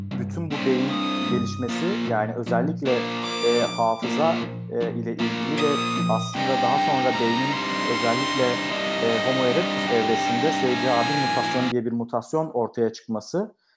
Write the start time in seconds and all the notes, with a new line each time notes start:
0.11 C2 G2
0.50 C2 G2 C3
0.89 D#6
1.29 C2 G2
1.68 A#2 F3 A#3
2.07 A#2 F3
2.47 A#2 F3
2.86 A#2 F3 A#3
3.24 D6
3.64 A#2 F3
4.03 A#2 F3 A#3
4.41 A#2 F3
4.80 A#2 F3
5.19 A#2 F3 A#3
5.57 D#6
5.97 A#2 F3
6.35 C2 G2 C3 G3 D#4 G5
6.75 C3 G3 D#4
7.12 G2 C3 G3 D#4 A#5
7.53 C3 G3 D#4 C6
7.92 G2 C3 G3 D#4
8.30 C3 G3 D#4
8.69 C2 G2 C3 G3 D#4 D#5
9.09 C3 G3 D#4
9.47 G2 C3 G3 D#4
9.86 C3 G3 D#4 G5
10.26 G2 C3 G3 D#4
10.65 C3 G3 D#4 G#5
11.04 A#2 F3 A#3 D#4 F4 A#4
11.43 A#3 D#4 F4 A#4